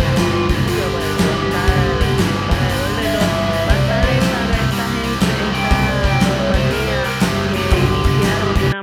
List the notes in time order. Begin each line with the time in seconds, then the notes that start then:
Already playing: C5
0.00 G1 G2 D3
0.16 G1 G2 E3 F4, snare, open hi-hat
0.34 F4
0.49 G1 G2 E3, kick, open hi-hat
0.66 G1 G2 D3 F4, open hi-hat
0.83 G4
0.99 G1 G2 D3, open hi-hat
1.17 G1 G2 E3, snare, open hi-hat
1.50 G2 E3, open hi-hat
1.67 G1 G2 D3, kick, open hi-hat
2.00 G1 G2 D3, kick, open hi-hat
2.18 G1 G2 E3, snare, open hi-hat
2.51 G1 G2 E3, kick, open hi-hat
2.68 G1 G2 D3, open hi-hat
3.01 G1 G2 D3 E5, open hi-hat
3.18 G1 G2 E3, snare, open hi-hat
3.50 G2 E3, open hi-hat
3.69 C2 C3 G3 D5, kick, open hi-hat
3.88 E5
4.02 C2 C3 G3 C5, kick, open hi-hat
4.19 C2 C3 A3, snare, open hi-hat
4.52 C2 C3 A3, kick, open hi-hat
4.70 C2 C3 G3, open hi-hat
5.03 C2 C3 G3, open hi-hat
5.20 C2 C3 A3, snare, open hi-hat
5.52 C3 A3 G5, open hi-hat
5.69 C2 C3 G3, kick, open hi-hat
5.88 D5
6.03 C2 C3 G3, kick, open hi-hat
6.07 G5
6.20 C2 C3 A3 D5, snare, open hi-hat
6.39 C#5
6.54 C2 C3 A3 C5, kick, open hi-hat
6.69 C2 C3 G3 A#4, open hi-hat
6.88 C5
7.04 C2 C3 G3 A#4, open hi-hat
7.20 F#1 C3 A3 G4, snare, open hi-hat
7.54 C3 A3 G4, open hi-hat
7.71 G1 G2 D3 F4, kick, open hi-hat
7.88 G4
8.04 G1 G2 D3, kick, open hi-hat
8.22 G1 G2 E3, snare, open hi-hat
8.56 G1 G2 E3, kick, open hi-hat